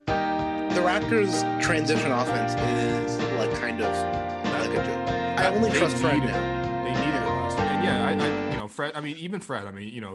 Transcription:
0.07 D#2 D#3 G3 A#3 D#4 G4 A#4 D#5 G5 D#6, kick, shaker
0.39 kick, shaker
0.56 D#2
0.70 D#3 G3 A#3 D#4 G4, snare, shaker
1.01 A#1 A#3 D#4 G4, kick, shaker
1.17 shaker
1.32 G3 A#3 D#4 G4 A#4 G5, shaker
1.64 A#1, kick, shaker
1.80 shaker
1.95 D#3 G3 A#3 D#4 G4, snare, shaker
2.26 A#1 F3 A#3 D4 G4 A#4 F5 D6, shaker
2.57 A#1 A#2 D3 F3 A#3 D4 G4, kick, shaker
2.89 kick, shaker
3.06 A#1
3.19 A#2 D3 F3 A#3 D4 G4, snare, shaker
3.50 F2 F3 A#3 D4 G4, kick, shaker
3.82 F3 A#3 D4 G4 A#4 F5, shaker
4.13 F2, kick, shaker
4.29 shaker
4.44 A#2 D3 F3 A#3 D4 G4, snare, shaker
4.75 F1 C4 F4 A#4 C5 F5 C6, kick, shaker
5.07 F3 C4 F4 A#4, kick, shaker
5.39 kick, shaker
5.54 F1, shaker
5.69 F3 C4 F4 A#4, snare, shaker
6.00 C2 C4 F4 A#4, kick, shaker
6.32 F3 C4 F4 A#4 F5, shaker
6.63 C2, kick, shaker
6.94 F3 C4 F4 A#4 D5 A#5, snare, shaker
7.13 F5 D6
7.26 F1 C4 F4 A#4 D#5 C6, shaker
7.43 D5 A#5
7.57 G1 G2 D3 G3 A#3 D4 G4 A4 A#4 D5 G5 A5, kick, shaker
7.89 kick, shaker
8.06 G1
8.20 G2 D3 G3 A#3 D4 A4, snare, shaker
8.51 D2 G3 A#3 D4 A4, kick, shaker

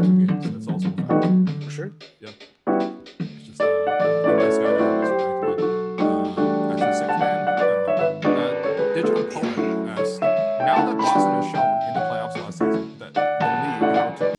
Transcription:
0.03 F#3, closed hi-hat
0.28 D3
0.42 A2, closed hi-hat
0.69 F#2
0.82 G2, closed hi-hat
0.98 B2
1.09 D#3 G3 A3 B3 D#4 F#4
1.22 F#3, closed hi-hat
1.47 D3, closed hi-hat
1.61 closed hi-hat
2.01 closed hi-hat
2.26 closed hi-hat
2.40 closed hi-hat
2.67 G3 B3 C#4 E4 F#4
2.80 closed hi-hat
3.06 closed hi-hat
3.20 D2, kick, open hi-hat
3.60 A4 D5, closed hi-hat
3.87 D5 F#5
3.99 A1 D5, kick, open hi-hat
4.04 A4
4.24 A3 C#4 E4 F#4 D5
4.29 B4
4.38 G1 C#5, cross-stick, closed hi-hat
4.42 A4
4.64 D5, open hi-hat
4.69 B4
4.76 F#1 A3 C4 E4 F#4 C5 D5, kick, open hi-hat
5.02 C5
5.08 G4
5.19 closed hi-hat
5.43 A4
5.47 F#4
5.58 B1 A4, kick, open hi-hat
5.62 F#4
5.98 G3 A3 D#4 F#4, cross-stick, closed hi-hat
6.25 open hi-hat
6.36 E2 G3 A3 D4 F#4, kick, open hi-hat
6.77 B2 D5 F#5, closed hi-hat
7.03 open hi-hat
7.08 F#5 A5
7.17 B1 F#5, kick, open hi-hat
7.21 D5
7.47 D5 F#5
7.57 D5, cross-stick, closed hi-hat
7.61 B4
7.87 C#5 E5
7.97 G#1 B4 E5, kick, open hi-hat
8.22 G#3 B3 D4 F#4 B4 D5, kick, ride
8.63 A4 C#5, open hi-hat
8.77 C#2 G#4 B4, kick, open hi-hat
9.03 A3 B3 F4 A4, kick
9.16 G2, cross-stick, closed hi-hat
9.42 snare, open hi-hat
9.57 F#2 A3 C#4 E4 F#4, kick, open hi-hat
9.96 A4 C#5, closed hi-hat
10.22 C#5 E5, open hi-hat
10.36 C#2, kick, open hi-hat
10.60 E5 G5
10.73 A3 C#4 A4 A5, cross-stick, closed hi-hat
10.77 E4 F#5
10.99 B5, open hi-hat
11.04 G5
11.15 E2 G3 B3 D4 F#4, kick, open hi-hat
11.54 G#1 G5, closed hi-hat
11.58 E5
11.81 open hi-hat
11.94 A1 F#5, kick, open hi-hat
11.99 C#5
12.35 cross-stick, closed hi-hat
12.48 E2
12.60 A2 A3 C#4 E4 F#4
12.74 D2, kick, open hi-hat
13.14 D5 F#5, closed hi-hat
13.40 C#2 F#5 A5, kick, ride
13.53 A1
13.80 A3 C#4 E4 F#4 D5 F#5
13.94 D5 F#5, cross-stick, closed hi-hat
14.07 D2
14.20 C#2 B4 D5, open hi-hat

